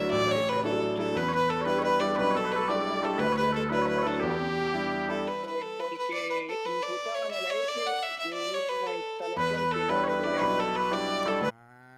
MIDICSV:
0, 0, Header, 1, 4, 480
1, 0, Start_track
1, 0, Tempo, 342661
1, 165, Time_signature, 6, 3, 24, 8
1, 16118, End_track
2, 0, Start_track
2, 0, Title_t, "Bagpipes"
2, 0, Program_c, 0, 109
2, 1616, Note_on_c, 0, 71, 77
2, 1806, Note_off_c, 0, 71, 0
2, 1806, Note_on_c, 0, 73, 62
2, 1863, Note_off_c, 0, 73, 0
2, 1863, Note_on_c, 0, 71, 62
2, 2085, Note_off_c, 0, 71, 0
2, 2085, Note_on_c, 0, 69, 65
2, 2253, Note_off_c, 0, 69, 0
2, 2253, Note_on_c, 0, 73, 74
2, 2303, Note_off_c, 0, 73, 0
2, 2303, Note_on_c, 0, 71, 74
2, 2505, Note_off_c, 0, 71, 0
2, 2505, Note_on_c, 0, 73, 73
2, 2565, Note_off_c, 0, 73, 0
2, 2565, Note_on_c, 0, 71, 73
2, 2823, Note_off_c, 0, 71, 0
2, 2823, Note_on_c, 0, 74, 70
2, 3031, Note_off_c, 0, 74, 0
2, 3031, Note_on_c, 0, 71, 84
2, 3237, Note_off_c, 0, 71, 0
2, 3237, Note_on_c, 0, 73, 71
2, 3294, Note_off_c, 0, 73, 0
2, 3294, Note_on_c, 0, 69, 71
2, 3426, Note_off_c, 0, 69, 0
2, 3426, Note_on_c, 0, 71, 68
2, 3578, Note_off_c, 0, 71, 0
2, 3578, Note_on_c, 0, 69, 80
2, 3755, Note_off_c, 0, 69, 0
2, 3755, Note_on_c, 0, 74, 78
2, 4248, Note_off_c, 0, 74, 0
2, 4248, Note_on_c, 0, 69, 58
2, 4453, Note_off_c, 0, 69, 0
2, 4453, Note_on_c, 0, 71, 88
2, 4659, Note_off_c, 0, 71, 0
2, 4659, Note_on_c, 0, 73, 59
2, 4713, Note_off_c, 0, 73, 0
2, 4713, Note_on_c, 0, 71, 59
2, 4927, Note_off_c, 0, 71, 0
2, 4927, Note_on_c, 0, 69, 64
2, 5173, Note_off_c, 0, 69, 0
2, 5173, Note_on_c, 0, 71, 83
2, 5350, Note_off_c, 0, 71, 0
2, 5350, Note_on_c, 0, 73, 70
2, 5405, Note_off_c, 0, 73, 0
2, 5405, Note_on_c, 0, 71, 70
2, 5581, Note_off_c, 0, 71, 0
2, 5581, Note_on_c, 0, 73, 62
2, 5637, Note_off_c, 0, 73, 0
2, 5637, Note_on_c, 0, 69, 62
2, 5881, Note_off_c, 0, 69, 0
2, 5881, Note_on_c, 0, 67, 59
2, 7108, Note_off_c, 0, 67, 0
2, 13127, Note_on_c, 0, 71, 78
2, 13636, Note_off_c, 0, 71, 0
2, 13636, Note_on_c, 0, 69, 60
2, 13855, Note_off_c, 0, 69, 0
2, 13855, Note_on_c, 0, 71, 79
2, 14065, Note_off_c, 0, 71, 0
2, 14065, Note_on_c, 0, 73, 72
2, 14116, Note_off_c, 0, 73, 0
2, 14116, Note_on_c, 0, 71, 72
2, 14531, Note_off_c, 0, 71, 0
2, 14531, Note_on_c, 0, 73, 75
2, 14591, Note_off_c, 0, 73, 0
2, 14591, Note_on_c, 0, 71, 75
2, 14829, Note_off_c, 0, 71, 0
2, 14829, Note_on_c, 0, 69, 68
2, 15078, Note_off_c, 0, 69, 0
2, 15078, Note_on_c, 0, 71, 57
2, 15299, Note_off_c, 0, 71, 0
2, 15299, Note_on_c, 0, 74, 73
2, 15773, Note_off_c, 0, 74, 0
2, 15773, Note_on_c, 0, 69, 62
2, 16022, Note_off_c, 0, 69, 0
2, 16022, Note_on_c, 0, 71, 75
2, 16118, Note_off_c, 0, 71, 0
2, 16118, End_track
3, 0, Start_track
3, 0, Title_t, "Fiddle"
3, 0, Program_c, 1, 110
3, 148, Note_on_c, 1, 74, 100
3, 439, Note_on_c, 1, 73, 92
3, 460, Note_off_c, 1, 74, 0
3, 682, Note_on_c, 1, 71, 91
3, 703, Note_off_c, 1, 73, 0
3, 899, Note_off_c, 1, 71, 0
3, 908, Note_on_c, 1, 69, 78
3, 1348, Note_off_c, 1, 69, 0
3, 1383, Note_on_c, 1, 69, 83
3, 1638, Note_on_c, 1, 71, 98
3, 1659, Note_off_c, 1, 69, 0
3, 1872, Note_off_c, 1, 71, 0
3, 1892, Note_on_c, 1, 71, 86
3, 2102, Note_on_c, 1, 69, 87
3, 2123, Note_off_c, 1, 71, 0
3, 2327, Note_off_c, 1, 69, 0
3, 2333, Note_on_c, 1, 71, 82
3, 2562, Note_off_c, 1, 71, 0
3, 2568, Note_on_c, 1, 71, 85
3, 2800, Note_on_c, 1, 74, 72
3, 2821, Note_off_c, 1, 71, 0
3, 3030, Note_off_c, 1, 74, 0
3, 3038, Note_on_c, 1, 71, 100
3, 3318, Note_on_c, 1, 69, 89
3, 3339, Note_off_c, 1, 71, 0
3, 3523, Note_on_c, 1, 71, 86
3, 3544, Note_off_c, 1, 69, 0
3, 3791, Note_on_c, 1, 74, 78
3, 3812, Note_off_c, 1, 71, 0
3, 4270, Note_on_c, 1, 69, 74
3, 4291, Note_off_c, 1, 74, 0
3, 4468, Note_on_c, 1, 71, 93
3, 4489, Note_off_c, 1, 69, 0
3, 4711, Note_off_c, 1, 71, 0
3, 4720, Note_on_c, 1, 71, 83
3, 4942, Note_off_c, 1, 71, 0
3, 4980, Note_on_c, 1, 69, 91
3, 5081, Note_off_c, 1, 69, 0
3, 5226, Note_on_c, 1, 71, 79
3, 5449, Note_off_c, 1, 71, 0
3, 5458, Note_on_c, 1, 71, 78
3, 5697, Note_on_c, 1, 69, 66
3, 5718, Note_off_c, 1, 71, 0
3, 5921, Note_on_c, 1, 67, 85
3, 5942, Note_off_c, 1, 69, 0
3, 7128, Note_off_c, 1, 67, 0
3, 7141, Note_on_c, 1, 69, 66
3, 7386, Note_on_c, 1, 71, 76
3, 7407, Note_off_c, 1, 69, 0
3, 7627, Note_off_c, 1, 71, 0
3, 7638, Note_on_c, 1, 71, 69
3, 7870, Note_on_c, 1, 69, 76
3, 7891, Note_off_c, 1, 71, 0
3, 8117, Note_on_c, 1, 71, 78
3, 8138, Note_off_c, 1, 69, 0
3, 8353, Note_off_c, 1, 71, 0
3, 8365, Note_on_c, 1, 71, 76
3, 8569, Note_off_c, 1, 71, 0
3, 8597, Note_on_c, 1, 74, 69
3, 8802, Note_off_c, 1, 74, 0
3, 8828, Note_on_c, 1, 71, 80
3, 8937, Note_off_c, 1, 71, 0
3, 9093, Note_on_c, 1, 69, 76
3, 9320, Note_on_c, 1, 71, 78
3, 9341, Note_off_c, 1, 69, 0
3, 9557, Note_on_c, 1, 74, 77
3, 9578, Note_off_c, 1, 71, 0
3, 10011, Note_on_c, 1, 73, 77
3, 10032, Note_off_c, 1, 74, 0
3, 10235, Note_off_c, 1, 73, 0
3, 10243, Note_on_c, 1, 76, 86
3, 10510, Note_on_c, 1, 73, 88
3, 10531, Note_off_c, 1, 76, 0
3, 10760, Note_on_c, 1, 74, 94
3, 10781, Note_off_c, 1, 73, 0
3, 11017, Note_on_c, 1, 78, 90
3, 11038, Note_off_c, 1, 74, 0
3, 11243, Note_on_c, 1, 76, 86
3, 11264, Note_off_c, 1, 78, 0
3, 11460, Note_off_c, 1, 76, 0
3, 11468, Note_on_c, 1, 76, 70
3, 11667, Note_off_c, 1, 76, 0
3, 11675, Note_on_c, 1, 74, 96
3, 11957, Note_on_c, 1, 73, 82
3, 11978, Note_off_c, 1, 74, 0
3, 12164, Note_on_c, 1, 71, 84
3, 12185, Note_off_c, 1, 73, 0
3, 12419, Note_on_c, 1, 69, 72
3, 12440, Note_off_c, 1, 71, 0
3, 12886, Note_off_c, 1, 69, 0
3, 12894, Note_on_c, 1, 69, 74
3, 13111, Note_off_c, 1, 69, 0
3, 13144, Note_on_c, 1, 71, 101
3, 13372, Note_off_c, 1, 71, 0
3, 13400, Note_on_c, 1, 71, 73
3, 13601, Note_on_c, 1, 69, 85
3, 13622, Note_off_c, 1, 71, 0
3, 13857, Note_on_c, 1, 71, 81
3, 13878, Note_off_c, 1, 69, 0
3, 14105, Note_off_c, 1, 71, 0
3, 14124, Note_on_c, 1, 71, 65
3, 14340, Note_on_c, 1, 74, 78
3, 14361, Note_off_c, 1, 71, 0
3, 14557, Note_on_c, 1, 71, 99
3, 14578, Note_off_c, 1, 74, 0
3, 14853, Note_on_c, 1, 69, 78
3, 14874, Note_off_c, 1, 71, 0
3, 15063, Note_on_c, 1, 71, 90
3, 15084, Note_off_c, 1, 69, 0
3, 15309, Note_on_c, 1, 74, 91
3, 15330, Note_off_c, 1, 71, 0
3, 15798, Note_on_c, 1, 69, 75
3, 15819, Note_off_c, 1, 74, 0
3, 15993, Note_off_c, 1, 69, 0
3, 16002, Note_on_c, 1, 71, 102
3, 16118, Note_off_c, 1, 71, 0
3, 16118, End_track
4, 0, Start_track
4, 0, Title_t, "Grand piano"
4, 0, Program_c, 2, 0
4, 0, Note_on_c, 2, 54, 58
4, 0, Note_on_c, 2, 62, 42
4, 0, Note_on_c, 2, 64, 56
4, 169, Note_on_c, 2, 33, 60
4, 400, Note_off_c, 2, 54, 0
4, 404, Note_off_c, 2, 64, 0
4, 406, Note_off_c, 2, 62, 0
4, 888, Note_on_c, 2, 62, 51
4, 891, Note_on_c, 2, 54, 49
4, 900, Note_on_c, 2, 64, 55
4, 1344, Note_off_c, 2, 54, 0
4, 1355, Note_off_c, 2, 62, 0
4, 1361, Note_off_c, 2, 64, 0
4, 1365, Note_on_c, 2, 54, 51
4, 1376, Note_on_c, 2, 62, 45
4, 1382, Note_on_c, 2, 64, 51
4, 1560, Note_off_c, 2, 33, 0
4, 1593, Note_off_c, 2, 54, 0
4, 1598, Note_off_c, 2, 62, 0
4, 1601, Note_off_c, 2, 64, 0
4, 1606, Note_on_c, 2, 40, 60
4, 2315, Note_on_c, 2, 55, 50
4, 2323, Note_on_c, 2, 62, 46
4, 2325, Note_on_c, 2, 64, 49
4, 2779, Note_off_c, 2, 55, 0
4, 2787, Note_off_c, 2, 62, 0
4, 2794, Note_off_c, 2, 64, 0
4, 2800, Note_on_c, 2, 55, 52
4, 2808, Note_on_c, 2, 62, 45
4, 2815, Note_on_c, 2, 64, 57
4, 2998, Note_off_c, 2, 40, 0
4, 3056, Note_on_c, 2, 35, 66
4, 3275, Note_off_c, 2, 55, 0
4, 3279, Note_off_c, 2, 62, 0
4, 3282, Note_off_c, 2, 64, 0
4, 3748, Note_on_c, 2, 55, 52
4, 3764, Note_on_c, 2, 62, 44
4, 3765, Note_on_c, 2, 64, 56
4, 4195, Note_off_c, 2, 55, 0
4, 4200, Note_off_c, 2, 62, 0
4, 4215, Note_off_c, 2, 64, 0
4, 4216, Note_on_c, 2, 55, 52
4, 4221, Note_on_c, 2, 62, 44
4, 4236, Note_on_c, 2, 64, 54
4, 4444, Note_off_c, 2, 35, 0
4, 4457, Note_off_c, 2, 55, 0
4, 4459, Note_off_c, 2, 62, 0
4, 4461, Note_on_c, 2, 38, 68
4, 4466, Note_off_c, 2, 64, 0
4, 5175, Note_on_c, 2, 54, 51
4, 5183, Note_on_c, 2, 62, 47
4, 5190, Note_on_c, 2, 64, 54
4, 5641, Note_off_c, 2, 54, 0
4, 5652, Note_off_c, 2, 64, 0
4, 5654, Note_off_c, 2, 62, 0
4, 5662, Note_on_c, 2, 54, 52
4, 5673, Note_on_c, 2, 64, 56
4, 5675, Note_on_c, 2, 62, 52
4, 5867, Note_off_c, 2, 38, 0
4, 5900, Note_off_c, 2, 54, 0
4, 5905, Note_off_c, 2, 64, 0
4, 5906, Note_off_c, 2, 62, 0
4, 5913, Note_on_c, 2, 40, 62
4, 6628, Note_on_c, 2, 55, 50
4, 6634, Note_on_c, 2, 62, 43
4, 6637, Note_on_c, 2, 64, 55
4, 7102, Note_off_c, 2, 62, 0
4, 7106, Note_off_c, 2, 55, 0
4, 7111, Note_off_c, 2, 64, 0
4, 7123, Note_on_c, 2, 62, 45
4, 7128, Note_on_c, 2, 55, 48
4, 7138, Note_on_c, 2, 64, 55
4, 7314, Note_off_c, 2, 40, 0
4, 7352, Note_off_c, 2, 62, 0
4, 7354, Note_off_c, 2, 55, 0
4, 7359, Note_off_c, 2, 64, 0
4, 13116, Note_on_c, 2, 40, 56
4, 13847, Note_on_c, 2, 55, 49
4, 13847, Note_on_c, 2, 64, 49
4, 13854, Note_on_c, 2, 62, 43
4, 14319, Note_off_c, 2, 55, 0
4, 14319, Note_off_c, 2, 64, 0
4, 14323, Note_off_c, 2, 62, 0
4, 14348, Note_on_c, 2, 55, 47
4, 14354, Note_on_c, 2, 62, 42
4, 14360, Note_on_c, 2, 64, 52
4, 14518, Note_off_c, 2, 40, 0
4, 14583, Note_on_c, 2, 35, 70
4, 14813, Note_off_c, 2, 55, 0
4, 14816, Note_off_c, 2, 62, 0
4, 14819, Note_off_c, 2, 64, 0
4, 15272, Note_on_c, 2, 55, 51
4, 15277, Note_on_c, 2, 64, 51
4, 15282, Note_on_c, 2, 62, 42
4, 15749, Note_off_c, 2, 62, 0
4, 15749, Note_off_c, 2, 64, 0
4, 15750, Note_off_c, 2, 55, 0
4, 15770, Note_on_c, 2, 62, 48
4, 15770, Note_on_c, 2, 64, 61
4, 15771, Note_on_c, 2, 55, 51
4, 15970, Note_off_c, 2, 35, 0
4, 15984, Note_on_c, 2, 38, 56
4, 15997, Note_off_c, 2, 55, 0
4, 15997, Note_off_c, 2, 62, 0
4, 15997, Note_off_c, 2, 64, 0
4, 16118, Note_off_c, 2, 38, 0
4, 16118, End_track
0, 0, End_of_file